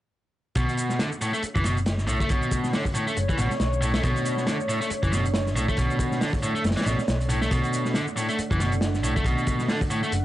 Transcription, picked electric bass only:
0.56 B1
1.43 muted picked electric bass stroke
1.56 F#1
2.08 B1
2.30 B1
3.17 F#1
3.39 A1
3.60 B1
4.04 B1
4.91 muted picked electric bass stroke
5.03 F#1
5.56 B1
5.78 B1
6.65 F#1
6.86 A1
7.08 B1
7.51 B1
8.39 muted picked electric bass stroke
8.51 F#1
9.04 B1
9.25 B1
10.12 F#1

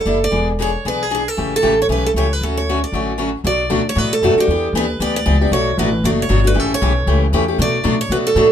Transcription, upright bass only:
0.06 F#1
0.32 E1
0.85 B1
1.38 A1
1.64 A1
1.88 B1
2.14 C#2
2.41 D2
2.92 A1
3.44 B1
3.70 D2
3.96 A2
4.22 F#2
4.36 muted upright bass stroke
4.47 E2
4.73 D#2
5.00 D2
5.26 C#2
5.51 B1
5.77 A1
6.03 F#1
6.30 G1
6.55 A1
6.82 B1
7.07 C#2
7.32 E2
7.59 B2
7.85 A2
8.09 B2
8.35 A2

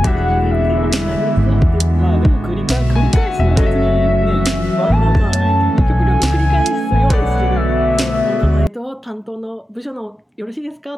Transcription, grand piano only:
0.04 E3 D4 F#4 G4 E5
0.13 G#4
2.70 E5
2.95 G#5
3.14 F#5
3.40 E5
3.56 F#3 C#4 F#4 A4 D#5
3.66 E5
7.10 B2 B3 A4 C#5 D5

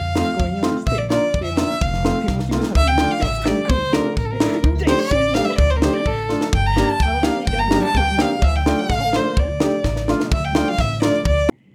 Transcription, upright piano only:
0.16 A3 C4 F4
0.63 A3 C4 F4
1.11 A#3 D4 F4
1.57 A#3 D4 F4
2.04 A3 C4 F4
2.52 A3 C4 F4
2.99 A3 D4 F4
3.45 A3 D4 G4
3.92 A3 D4 F4
4.40 A3 D4 E4
4.86 A3 D4 G4
5.35 A3 D4 G4
5.82 A3 D4 G4
6.29 A3 D4 F4
6.76 A#3 D4 G4
7.23 A#3 D4 G4
7.71 A#3 D4 G4
8.19 A#3 D4 G4
8.66 A3 D4 F4
9.13 A3 D4 F4
9.60 A3 D4 G4
10.08 A3 D4 F4
10.55 A3 D4 F4
11.02 A3 D4 F4

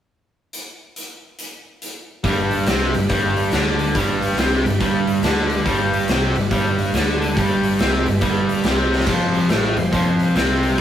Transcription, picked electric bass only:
2.24 G1
2.67 C2
2.95 G1
3.10 G1
3.53 D2
3.95 G1
4.37 C2
4.65 G1
4.80 G1
5.22 D2
5.65 G1
6.07 C2
6.35 G1
6.51 G1
6.93 D2
7.37 G1
7.79 C2
8.06 G1
8.22 G1
8.64 C2
9.07 F1
9.50 A1
9.77 F1
9.92 F1
10.35 C2

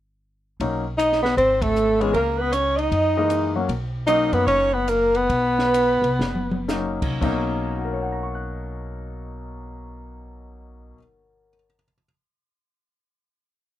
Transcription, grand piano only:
0.61 F#3 A#3 C#4 D#4
2.00 E3 G#3 B3 C#4
3.17 E3 G#3 A#3 D#4
3.56 F#3 A#3 C#4 F#4
4.08 F#3 A#3 C#4 D#4
6.68 F#3 A#3 C#4 D#4
7.21 B2 F#3 A#3 C#4 D#4
7.78 F#4
7.85 A#4
7.93 C#5
8.03 F#5
8.12 A#5
8.23 C#6
8.35 F#6

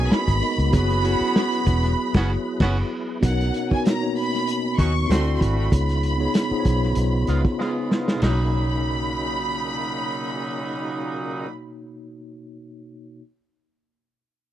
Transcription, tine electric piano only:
Already playing: A#3 B3 D#4 F#4 A#4 C#5
0.40 B3 D#4 F#4 A#4 D#5
0.70 B3 E4 F#4 G#4 C#5
1.02 B3 E4 F#4 G#4 C#5
3.20 B3 D#4 F#4 A#4 C#5
3.69 B3 D#4 F#4 A#4 C#5
4.00 A#3 B3 D#4 F#4 C#5
5.07 C4 E4 F#4 A4 D5
5.70 B3 D#4 F4 G#4 C#5
6.18 B3 D#4 F4 G#4 C#5
6.50 B3 D#4 F4 G#4 C5
6.60 C#5
8.15 B2 D#4
8.22 A#3 F#4
8.28 C#5

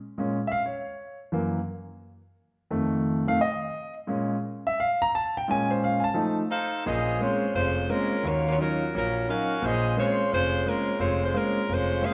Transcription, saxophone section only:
6.49 D#4 A4 C5 F5
6.86 C#4 G#4 C5 D#5
7.20 G#3 F4 C5 C#5
7.54 G#3 C#4 F4 C5
7.89 G#3 C#4 F4 A#4
8.25 A#3 F4 F#4 C#5
8.47 A#3 F4 F#4 C#5
8.59 F#3 C#4 F4 A#4
8.94 F#3 C#4 F4 A#4
9.30 C#4 F#4 A#4 F5
9.64 C#4 G#4 C5 D#5
9.98 G#3 F4 C5 C#5
10.32 G#3 C#4 F4 C5
10.66 G#3 C#4 F4 A#4
10.99 G#3 C4 F4 C#5
11.23 G#3 C#4 F4 C5
11.36 G#3 C#4 F4 A#4
11.71 G#3 C#4 F4 C5
12.03 C#4 G#4 C5 F5

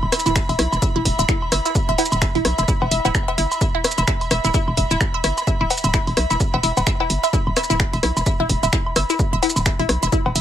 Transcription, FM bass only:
0.03 D1
0.26 D1
0.49 E1
0.59 B1
0.72 E1
0.96 E1
1.05 E1
1.19 D1
1.52 G1
1.89 D1
2.12 D1
2.35 E1
2.45 B1
2.59 E1
2.82 E1
2.91 E1
3.05 D1
3.38 G1
3.98 E1
4.31 E1
4.45 D1
4.68 E1
4.77 E1
4.91 D1
5.24 G1
5.61 D1
5.84 D1
6.07 E1
6.17 B1
6.31 E1
6.54 E1
6.64 E1
6.77 D1
7.10 G1
7.47 D1
7.70 D1
7.93 E1
8.03 B1
8.17 E1
8.40 E1
8.49 E1
8.63 D1
8.96 G1
9.33 D1
9.56 D1
9.79 E1
9.89 B1
10.03 E1
10.26 E1
10.36 E1

